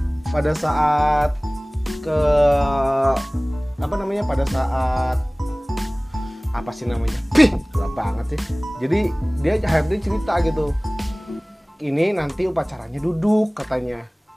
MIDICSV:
0, 0, Header, 1, 4, 480
1, 0, Start_track
1, 0, Key_signature, 4, "minor"
1, 0, Tempo, 588235
1, 1762, Time_signature, 4, 2, 24, 8
1, 9298, End_track
2, 0, Start_track
2, 0, Title_t, "Synth bell"
2, 0, Program_c, 0, 98
2, 210, Note_on_c, 0, 80, 82
2, 305, Note_off_c, 0, 80, 0
2, 561, Note_on_c, 0, 83, 72
2, 669, Note_off_c, 0, 83, 0
2, 803, Note_on_c, 0, 81, 86
2, 910, Note_off_c, 0, 81, 0
2, 1170, Note_on_c, 0, 81, 72
2, 1265, Note_off_c, 0, 81, 0
2, 2130, Note_on_c, 0, 81, 79
2, 2225, Note_off_c, 0, 81, 0
2, 2483, Note_on_c, 0, 85, 85
2, 2590, Note_off_c, 0, 85, 0
2, 3202, Note_on_c, 0, 83, 78
2, 3310, Note_off_c, 0, 83, 0
2, 3443, Note_on_c, 0, 81, 80
2, 3550, Note_off_c, 0, 81, 0
2, 4050, Note_on_c, 0, 80, 80
2, 4145, Note_off_c, 0, 80, 0
2, 4402, Note_on_c, 0, 83, 68
2, 4510, Note_off_c, 0, 83, 0
2, 4643, Note_on_c, 0, 81, 83
2, 4750, Note_off_c, 0, 81, 0
2, 5009, Note_on_c, 0, 81, 70
2, 5105, Note_off_c, 0, 81, 0
2, 5968, Note_on_c, 0, 81, 80
2, 6064, Note_off_c, 0, 81, 0
2, 6321, Note_on_c, 0, 85, 83
2, 6429, Note_off_c, 0, 85, 0
2, 7042, Note_on_c, 0, 83, 79
2, 7150, Note_off_c, 0, 83, 0
2, 7282, Note_on_c, 0, 81, 77
2, 7390, Note_off_c, 0, 81, 0
2, 7890, Note_on_c, 0, 80, 81
2, 7985, Note_off_c, 0, 80, 0
2, 8242, Note_on_c, 0, 83, 71
2, 8350, Note_off_c, 0, 83, 0
2, 8480, Note_on_c, 0, 81, 85
2, 8588, Note_off_c, 0, 81, 0
2, 8847, Note_on_c, 0, 81, 75
2, 8944, Note_off_c, 0, 81, 0
2, 9298, End_track
3, 0, Start_track
3, 0, Title_t, "Synth stab"
3, 0, Program_c, 1, 62
3, 0, Note_on_c, 1, 59, 93
3, 0, Note_on_c, 1, 61, 87
3, 0, Note_on_c, 1, 64, 104
3, 177, Note_off_c, 1, 59, 0
3, 178, Note_off_c, 1, 61, 0
3, 180, Note_off_c, 1, 64, 0
3, 207, Note_on_c, 1, 59, 80
3, 209, Note_on_c, 1, 61, 71
3, 211, Note_on_c, 1, 64, 87
3, 381, Note_off_c, 1, 59, 0
3, 383, Note_off_c, 1, 61, 0
3, 384, Note_off_c, 1, 64, 0
3, 560, Note_on_c, 1, 59, 78
3, 562, Note_on_c, 1, 61, 69
3, 565, Note_on_c, 1, 64, 89
3, 742, Note_off_c, 1, 59, 0
3, 743, Note_off_c, 1, 61, 0
3, 744, Note_off_c, 1, 64, 0
3, 799, Note_on_c, 1, 57, 92
3, 801, Note_on_c, 1, 64, 84
3, 804, Note_on_c, 1, 66, 101
3, 981, Note_off_c, 1, 57, 0
3, 983, Note_off_c, 1, 64, 0
3, 984, Note_off_c, 1, 66, 0
3, 1167, Note_on_c, 1, 57, 80
3, 1168, Note_on_c, 1, 64, 71
3, 1171, Note_on_c, 1, 66, 82
3, 1494, Note_off_c, 1, 57, 0
3, 1494, Note_off_c, 1, 64, 0
3, 1496, Note_off_c, 1, 66, 0
3, 1518, Note_on_c, 1, 57, 77
3, 1521, Note_on_c, 1, 64, 72
3, 1523, Note_on_c, 1, 66, 85
3, 1742, Note_off_c, 1, 57, 0
3, 1743, Note_off_c, 1, 64, 0
3, 1745, Note_off_c, 1, 66, 0
3, 1757, Note_on_c, 1, 57, 98
3, 1760, Note_on_c, 1, 61, 85
3, 1762, Note_on_c, 1, 68, 104
3, 2096, Note_off_c, 1, 57, 0
3, 2097, Note_off_c, 1, 61, 0
3, 2099, Note_off_c, 1, 68, 0
3, 2125, Note_on_c, 1, 57, 78
3, 2127, Note_on_c, 1, 61, 73
3, 2130, Note_on_c, 1, 68, 84
3, 2300, Note_off_c, 1, 57, 0
3, 2302, Note_off_c, 1, 61, 0
3, 2303, Note_off_c, 1, 68, 0
3, 2477, Note_on_c, 1, 57, 76
3, 2480, Note_on_c, 1, 61, 73
3, 2483, Note_on_c, 1, 68, 83
3, 2660, Note_off_c, 1, 57, 0
3, 2662, Note_off_c, 1, 61, 0
3, 2663, Note_off_c, 1, 68, 0
3, 2718, Note_on_c, 1, 59, 94
3, 2720, Note_on_c, 1, 63, 87
3, 2723, Note_on_c, 1, 69, 105
3, 2901, Note_off_c, 1, 59, 0
3, 2902, Note_off_c, 1, 63, 0
3, 2903, Note_off_c, 1, 69, 0
3, 3087, Note_on_c, 1, 59, 77
3, 3089, Note_on_c, 1, 63, 72
3, 3091, Note_on_c, 1, 69, 85
3, 3414, Note_off_c, 1, 59, 0
3, 3415, Note_off_c, 1, 63, 0
3, 3416, Note_off_c, 1, 69, 0
3, 3441, Note_on_c, 1, 59, 79
3, 3442, Note_on_c, 1, 63, 69
3, 3445, Note_on_c, 1, 69, 87
3, 3663, Note_off_c, 1, 59, 0
3, 3664, Note_off_c, 1, 63, 0
3, 3665, Note_off_c, 1, 69, 0
3, 3679, Note_on_c, 1, 61, 96
3, 3682, Note_on_c, 1, 64, 83
3, 3685, Note_on_c, 1, 71, 102
3, 4017, Note_off_c, 1, 61, 0
3, 4018, Note_off_c, 1, 64, 0
3, 4020, Note_off_c, 1, 71, 0
3, 4047, Note_on_c, 1, 61, 82
3, 4049, Note_on_c, 1, 64, 69
3, 4052, Note_on_c, 1, 71, 88
3, 4221, Note_off_c, 1, 61, 0
3, 4223, Note_off_c, 1, 64, 0
3, 4224, Note_off_c, 1, 71, 0
3, 4400, Note_on_c, 1, 61, 79
3, 4402, Note_on_c, 1, 64, 68
3, 4404, Note_on_c, 1, 71, 82
3, 4582, Note_off_c, 1, 61, 0
3, 4583, Note_off_c, 1, 64, 0
3, 4584, Note_off_c, 1, 71, 0
3, 4640, Note_on_c, 1, 57, 93
3, 4642, Note_on_c, 1, 64, 85
3, 4645, Note_on_c, 1, 66, 104
3, 4822, Note_off_c, 1, 57, 0
3, 4823, Note_off_c, 1, 64, 0
3, 4824, Note_off_c, 1, 66, 0
3, 5007, Note_on_c, 1, 57, 78
3, 5009, Note_on_c, 1, 64, 72
3, 5012, Note_on_c, 1, 66, 87
3, 5334, Note_off_c, 1, 57, 0
3, 5335, Note_off_c, 1, 64, 0
3, 5336, Note_off_c, 1, 66, 0
3, 5358, Note_on_c, 1, 57, 74
3, 5361, Note_on_c, 1, 64, 74
3, 5364, Note_on_c, 1, 66, 83
3, 5582, Note_off_c, 1, 57, 0
3, 5583, Note_off_c, 1, 64, 0
3, 5585, Note_off_c, 1, 66, 0
3, 5599, Note_on_c, 1, 57, 95
3, 5602, Note_on_c, 1, 61, 84
3, 5604, Note_on_c, 1, 68, 102
3, 5937, Note_off_c, 1, 57, 0
3, 5938, Note_off_c, 1, 61, 0
3, 5939, Note_off_c, 1, 68, 0
3, 5967, Note_on_c, 1, 57, 80
3, 5969, Note_on_c, 1, 61, 72
3, 5972, Note_on_c, 1, 68, 87
3, 6141, Note_off_c, 1, 57, 0
3, 6142, Note_off_c, 1, 61, 0
3, 6144, Note_off_c, 1, 68, 0
3, 6319, Note_on_c, 1, 57, 80
3, 6322, Note_on_c, 1, 61, 71
3, 6324, Note_on_c, 1, 68, 89
3, 6501, Note_off_c, 1, 57, 0
3, 6503, Note_off_c, 1, 61, 0
3, 6504, Note_off_c, 1, 68, 0
3, 6559, Note_on_c, 1, 59, 95
3, 6561, Note_on_c, 1, 63, 86
3, 6564, Note_on_c, 1, 69, 103
3, 6741, Note_off_c, 1, 59, 0
3, 6742, Note_off_c, 1, 63, 0
3, 6744, Note_off_c, 1, 69, 0
3, 6926, Note_on_c, 1, 59, 73
3, 6928, Note_on_c, 1, 63, 69
3, 6931, Note_on_c, 1, 69, 86
3, 7253, Note_off_c, 1, 59, 0
3, 7254, Note_off_c, 1, 63, 0
3, 7256, Note_off_c, 1, 69, 0
3, 7280, Note_on_c, 1, 59, 79
3, 7282, Note_on_c, 1, 63, 73
3, 7284, Note_on_c, 1, 69, 85
3, 7503, Note_off_c, 1, 59, 0
3, 7504, Note_off_c, 1, 63, 0
3, 7505, Note_off_c, 1, 69, 0
3, 7519, Note_on_c, 1, 59, 98
3, 7522, Note_on_c, 1, 61, 84
3, 7523, Note_on_c, 1, 64, 102
3, 7857, Note_off_c, 1, 59, 0
3, 7858, Note_off_c, 1, 61, 0
3, 7859, Note_off_c, 1, 64, 0
3, 7887, Note_on_c, 1, 59, 78
3, 7889, Note_on_c, 1, 61, 73
3, 7892, Note_on_c, 1, 64, 86
3, 8062, Note_off_c, 1, 59, 0
3, 8062, Note_off_c, 1, 61, 0
3, 8064, Note_off_c, 1, 64, 0
3, 8241, Note_on_c, 1, 59, 78
3, 8244, Note_on_c, 1, 61, 72
3, 8246, Note_on_c, 1, 64, 89
3, 8422, Note_off_c, 1, 59, 0
3, 8424, Note_off_c, 1, 61, 0
3, 8425, Note_off_c, 1, 64, 0
3, 8480, Note_on_c, 1, 57, 94
3, 8482, Note_on_c, 1, 64, 86
3, 8485, Note_on_c, 1, 66, 106
3, 8662, Note_off_c, 1, 57, 0
3, 8663, Note_off_c, 1, 64, 0
3, 8664, Note_off_c, 1, 66, 0
3, 8848, Note_on_c, 1, 57, 74
3, 8850, Note_on_c, 1, 64, 72
3, 8852, Note_on_c, 1, 66, 81
3, 9174, Note_off_c, 1, 57, 0
3, 9175, Note_off_c, 1, 64, 0
3, 9176, Note_off_c, 1, 66, 0
3, 9200, Note_on_c, 1, 57, 77
3, 9202, Note_on_c, 1, 64, 67
3, 9205, Note_on_c, 1, 66, 88
3, 9298, Note_off_c, 1, 57, 0
3, 9298, Note_off_c, 1, 64, 0
3, 9298, Note_off_c, 1, 66, 0
3, 9298, End_track
4, 0, Start_track
4, 0, Title_t, "808-style bass"
4, 0, Program_c, 2, 38
4, 0, Note_on_c, 2, 37, 118
4, 151, Note_off_c, 2, 37, 0
4, 209, Note_on_c, 2, 37, 107
4, 411, Note_off_c, 2, 37, 0
4, 561, Note_on_c, 2, 32, 90
4, 668, Note_off_c, 2, 32, 0
4, 802, Note_on_c, 2, 30, 103
4, 1111, Note_off_c, 2, 30, 0
4, 1168, Note_on_c, 2, 30, 90
4, 1263, Note_off_c, 2, 30, 0
4, 1761, Note_on_c, 2, 33, 104
4, 2070, Note_off_c, 2, 33, 0
4, 2129, Note_on_c, 2, 33, 94
4, 2331, Note_off_c, 2, 33, 0
4, 2483, Note_on_c, 2, 33, 100
4, 2589, Note_off_c, 2, 33, 0
4, 2722, Note_on_c, 2, 35, 107
4, 3031, Note_off_c, 2, 35, 0
4, 3088, Note_on_c, 2, 35, 87
4, 3183, Note_off_c, 2, 35, 0
4, 3441, Note_on_c, 2, 35, 92
4, 3643, Note_off_c, 2, 35, 0
4, 3682, Note_on_c, 2, 37, 121
4, 3991, Note_off_c, 2, 37, 0
4, 4049, Note_on_c, 2, 37, 101
4, 4251, Note_off_c, 2, 37, 0
4, 4402, Note_on_c, 2, 32, 95
4, 4509, Note_off_c, 2, 32, 0
4, 4641, Note_on_c, 2, 30, 108
4, 4950, Note_off_c, 2, 30, 0
4, 5008, Note_on_c, 2, 30, 85
4, 5104, Note_off_c, 2, 30, 0
4, 5602, Note_on_c, 2, 33, 109
4, 5911, Note_off_c, 2, 33, 0
4, 5970, Note_on_c, 2, 33, 96
4, 6171, Note_off_c, 2, 33, 0
4, 6322, Note_on_c, 2, 33, 92
4, 6429, Note_off_c, 2, 33, 0
4, 6563, Note_on_c, 2, 35, 102
4, 6871, Note_off_c, 2, 35, 0
4, 6930, Note_on_c, 2, 35, 87
4, 7024, Note_off_c, 2, 35, 0
4, 7281, Note_on_c, 2, 35, 91
4, 7483, Note_off_c, 2, 35, 0
4, 7521, Note_on_c, 2, 37, 115
4, 7830, Note_off_c, 2, 37, 0
4, 7889, Note_on_c, 2, 37, 103
4, 8091, Note_off_c, 2, 37, 0
4, 8242, Note_on_c, 2, 32, 92
4, 8349, Note_off_c, 2, 32, 0
4, 8482, Note_on_c, 2, 30, 104
4, 8791, Note_off_c, 2, 30, 0
4, 8851, Note_on_c, 2, 30, 89
4, 8945, Note_off_c, 2, 30, 0
4, 9298, End_track
0, 0, End_of_file